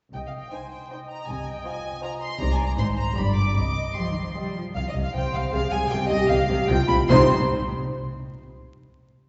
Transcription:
0.13 double bass section C2, cello section C3, viola section D#5, violin section G5
0.26 violin section F5
0.39 violin section G5
0.52 violin section D#4 C5 G#5, viola section C5
0.71 violin section G5
0.91 violin section D#4 C5 G5, viola section D#5
1.09 violin section A#5
1.28 double bass section C2, cello section C3, violin section G#5
1.47 violin section G5
1.66 violin section F4 C5 G#5
2.03 violin section F4 C5 A#5
2.22 violin section C6
2.40 double bass section C2, cello section C3, violin section D#4 C5 A#5, viola section D5
2.53 violin section G#5
2.66 violin section A#5
2.78 double bass section G#1, cello section G#2, violin section D#4 C5 C6, viola section C5
2.97 violin section A#5
3.17 double bass section G1, cello section G2, violin section G4 D5 B5, viola section D5
3.36 violin section D6
3.56 double bass section C2, cello section C3, viola section D#5, violin section D6
3.96 cello section F3, violin section G4 D#5 C6
4.10 cello section D#3
4.23 cello section F3
4.36 cello section G3, violin section G4 D#5
4.56 cello section F3
4.75 double bass section C2, cello section C3, violin section F5
4.88 violin section D#5
4.94 double bass section C2, cello section C3
5.01 violin section F5
5.14 double bass section C2, cello section C3, viola section C5, violin section G5
5.33 double bass section C2, cello section C3, violin section F5
5.52 double bass section C2, cello section C3, viola section G#4, violin section F5
5.71 double bass section C2, cello section C3, violin section G#5
5.90 double bass section C2, cello section C3, viola section G4, violin section G5
6.09 double bass section C2, cello section C3, violin section D#5
6.28 double bass section C2, cello section C3, violin section F5
6.48 double bass section C2, cello section C3
6.67 double bass section C2, cello section C3, viola section F4, violin section G5
6.88 double bass section C2, cello section C3, violin section B5
7.09 double bass section C2, cello section C3, viola section D#4 C5, violin section C5 C6

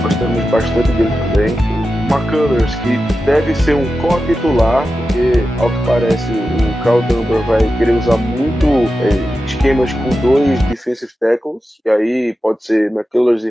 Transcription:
Already playing: fingered electric bass E2, distorted electric guitar A2 E3 A3 C#4 E4, tonewheel organ C#4 E4 A4 E5, lead electric guitar F#5
0.09 grand piano E4 A4 C#5 F#5, snare, closed hi-hat
0.21 fingered electric bass B1
0.35 lead electric guitar E5, closed hi-hat
0.48 closed hi-hat
0.58 fingered electric bass E1, distorted electric guitar E2 B2 E3 G#3 B3 E4, tonewheel organ B3 G#4 E5, grand piano E4 G#4 B4 E5, closed hi-hat
0.62 distorted electric guitar E3 G#3 B3 E4, tonewheel organ E4
0.85 fingered electric bass E1, kick, closed hi-hat
1.09 fingered electric bass F#1, grand piano E4 G#4 B4 E5, high tom
1.35 fingered electric bass G#1, kick
1.47 snare
1.59 fingered electric bass A1, distorted electric guitar A2, tonewheel organ C#4 E4 A4 E5, lead electric guitar A5, kick, closed hi-hat
1.84 distorted electric guitar E3 A3, lead electric guitar F#5, closed hi-hat
2.08 fingered electric bass A1, distorted electric guitar E3 A3, lead electric guitar E5, snare, closed hi-hat
2.34 distorted electric guitar C#4, closed hi-hat
2.46 fingered electric bass C#2
2.59 distorted electric guitar A3 E4, lead electric guitar F#5, kick, closed hi-hat
2.84 fingered electric bass A2, distorted electric guitar C#4 E4, lead electric guitar E5, snare, closed hi-hat
3.09 distorted electric guitar A3 C#4, kick, snare, closed hi-hat
3.21 fingered electric bass F#1
3.35 distorted electric guitar C#4 E4, lead electric guitar C#5, closed hi-hat
3.59 fingered electric bass E1, distorted electric guitar E2, tonewheel organ B3 E4 G#4 E5, lead electric guitar B4, kick, closed hi-hat
3.84 distorted electric guitar E3 G#3, closed hi-hat
4.09 fingered electric bass E1, distorted electric guitar E3 G#3, lead electric guitar C#5, snare, closed hi-hat
4.33 distorted electric guitar B3, lead electric guitar B4, closed hi-hat
4.47 fingered electric bass G#1
4.58 distorted electric guitar G#3 E4, kick, closed hi-hat
4.83 fingered electric bass E2, distorted electric guitar B3 E4, snare, closed hi-hat
5.08 distorted electric guitar G#3 B3, kick, snare, closed hi-hat
5.22 fingered electric bass C#2
5.34 fingered electric bass B1, distorted electric guitar B2, tonewheel organ B3 D#4 F#4 D#5, kick, closed hi-hat
5.58 distorted electric guitar B2, closed hi-hat
5.63 lead electric guitar C#5
5.84 distorted electric guitar F#3 B3, lead electric guitar D#5, closed hi-hat
6.08 fingered electric bass B1, distorted electric guitar F#3 B3, lead electric guitar F#5, snare, closed hi-hat
6.33 distorted electric guitar D#4, closed hi-hat
6.47 fingered electric bass D#2
6.58 distorted electric guitar B3 F#4, kick, closed hi-hat
6.62 lead electric guitar F#5
6.83 fingered electric bass B2, distorted electric guitar D#4 F#4, snare, closed hi-hat
7.09 distorted electric guitar B3 D#4, lead electric guitar F#5, kick, snare, closed hi-hat
7.21 fingered electric bass G#1
7.33 distorted electric guitar D#4 F#4, lead electric guitar G#5, closed hi-hat
7.59 fingered electric bass B1, distorted electric guitar B2, lead electric guitar F#5, kick, closed hi-hat
7.85 distorted electric guitar F#3 B3, closed hi-hat
8.08 fingered electric bass B1, distorted electric guitar F#3 B3, snare, closed hi-hat
8.35 distorted electric guitar D#4, closed hi-hat
8.46 fingered electric bass D#2
8.60 distorted electric guitar B3 F#4, lead electric guitar D#5, kick, closed hi-hat
8.83 fingered electric bass B2, distorted electric guitar D#4 F#4, snare, closed hi-hat
9.11 fingered electric bass B1, distorted electric guitar B3 D#4, kick, snare, closed hi-hat
9.33 fingered electric bass C#2, distorted electric guitar D#4 F#4, closed hi-hat
9.60 fingered electric bass C#2, distorted electric guitar C#3, tonewheel organ C#4 E4 G#4 E5, lead electric guitar G#5, kick, closed hi-hat
9.85 distorted electric guitar E3 G#3, lead electric guitar F#5, closed hi-hat
10.09 fingered electric bass C#2, distorted electric guitar E3, lead electric guitar E5, snare, closed hi-hat
10.13 distorted electric guitar G#3
10.35 distorted electric guitar C#4, lead electric guitar F#5, closed hi-hat
10.46 fingered electric bass F#2
10.60 distorted electric guitar G#3 E4, kick, closed hi-hat

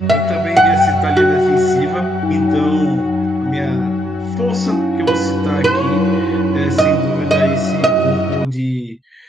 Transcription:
Already playing: ambient pad F#2 F#3
0.09 oud E5
0.57 oud F#5
1.17 oud F#4
2.23 singing bowl D#4
3.92 ambient pad F#2 F#3
4.66 singing bowl C#4
4.72 singing bowl E4
5.07 oud B4
5.64 oud C#5
6.78 oud D#5
7.31 oud D#5
7.42 oud E5
7.84 oud D#5

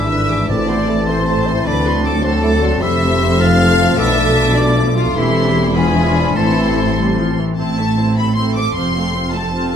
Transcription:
Already playing: double bass section G#1, cello section G#2, harp G#2 G#3 D4 B4, viola section E3 G#4, french horn section E3 D4, bassoon D4, clarinet E4, violin section E5 D6, oboe B5, flute E6
0.10 viola section D3 B4, harp E4, violin section E6
0.30 viola section E3 G#4, harp D4, violin section D6
0.49 double bass section A1, cello section A2, harp A2, timpani A2, viola section A3 A4, french horn section C4, bassoon C4, violin section D5 A5, oboe A5, flute D6
0.68 viola section E3 C5, harp E3, bassoon B3, violin section C6
0.88 viola section A3 A4, bassoon A3, harp C4, violin section A5
1.07 viola section E3 C5, bassoon A3, harp A4, violin section C5 C6, flute C6
1.27 viola section A3 A4, bassoon C4, harp E4, violin section A5
1.47 viola section E3 C5, harp C4, bassoon E4, violin section C6
1.66 cello section D2, double bass section D2, harp D3, french horn section F#3, viola section A3 A4, bassoon D4, violin section B4 D6, oboe A5, flute B5
1.85 viola section F#3 F#4, harp A3, violin section C6
2.04 viola section A3 A4, harp F#4, violin section A4 D6, flute A5
2.24 viola section F#3 F#4, bassoon C4, violin section A4 C6, clarinet A4, harp C5, flute A5, oboe A5
2.43 viola section A3 A4, bassoon E4, harp A4, violin section D6
2.63 viola section F#3 F#4, bassoon D4, harp F#4, violin section C6
2.82 double bass section F1, cello section F2, harp F3, viola section F3 A4, french horn section A3 C4, bassoon C4, clarinet G4, violin section E5 C6, oboe B5, flute E6
3.02 harp A3
3.21 harp F4
3.40 bassoon C4, clarinet F4, harp C5, violin section F5, oboe A5, flute F6
3.60 harp A4
3.79 harp F4
3.98 double bass section B1, cello section B2, harp B2, bassoon B3, french horn section D4, clarinet A4, violin section E5 D6, oboe A5, flute E6
4.18 harp F3, bassoon A3
4.38 bassoon A3, harp D4
4.57 harp A4, violin section D5, flute D6
4.77 harp F4
4.96 harp D4, violin section F4, flute F5
5.16 double bass section E1, cello section E2, harp E3, viola section E3 A4, french horn section A3 C4, violin section E4 C6, clarinet G4, flute E5, oboe B5
5.36 harp C4
5.46 french horn section G3
5.56 harp C4 E4
5.75 viola section E3 F4, harp E3, french horn section F3 D4, bassoon B3, clarinet F4, violin section G#4 B5, flute G#5
5.96 harp D4, bassoon E4
6.16 harp D4 F4, bassoon D4
6.36 double bass section A1, cello section A2, harp A2, french horn section E3 C4, viola section E3 E4, bassoon C4, clarinet E4, violin section A4 C6, flute A5, oboe A5
6.57 harp E3
6.77 harp C4
6.98 viola section G3, harp A4
7.18 viola section F3, harp E4
7.38 viola section E3, harp C4
7.58 double bass section A1, cello section A2, harp A2, viola section C4 E4, violin section C5 A5
7.78 harp A3, viola section A3 C4, violin section A4 E5
7.97 viola section C4 E4, harp C4, violin section C5
8.17 viola section A3 C4, harp E4, violin section A4 E5 B5
8.35 viola section C4 E4, harp A4, violin section C5 C6
8.55 viola section A3 C4, harp C4, violin section A4 E5 D6
8.75 double bass section F1, cello section F2, harp F2, viola section C4 F4, violin section C5 C6
8.94 viola section A3 C4, harp A3, violin section A4 F5
9.14 harp C4, viola section C4 F4, violin section C5
9.33 viola section A3 C4, harp F4, violin section A4 F5 A5
9.53 viola section C4 F4, harp A4, violin section C5
9.72 harp C4

